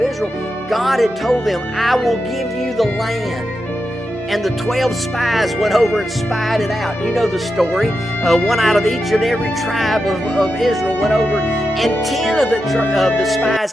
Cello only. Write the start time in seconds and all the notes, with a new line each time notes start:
Already playing: D4
0.33 F#4
0.78 G4
1.20 A4
2.03 B4
2.82 A#4
3.65 F4
5.33 G4
5.76 F4
6.18 F4
6.60 G#4
7.00 A#4
7.42 G#4
7.82 G4
8.23 F4
8.61 D4
10.24 E4
10.63 F#4
11.81 B4
12.23 A4
12.61 G4
13.02 A4
13.43 B4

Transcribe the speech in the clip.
Israel? God had told them, I will give you the land and the 12 spies went over and spied it out. And you know the story. Uh, one out of each and every tribe of, of Israel went over, and 10 of the, tri- of the spies